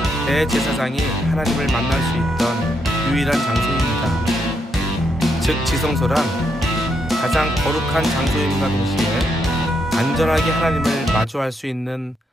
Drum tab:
HH |o---o---o---o---|o---o---o---o---|o---o---o---o---|o---o---o---o---|
SD |----o-------o---|----o-------o---|--o-o-------o---|----o----o--o---|
BD |o-------o-----o-|o-------o-----o-|o-------o-----o-|o-------o-----o-|

HH |o---o---o---o---|o---o---o---o---|
SD |----o-------o---|----o-------o---|
BD |o-----o-------o-|o-------o-----o-|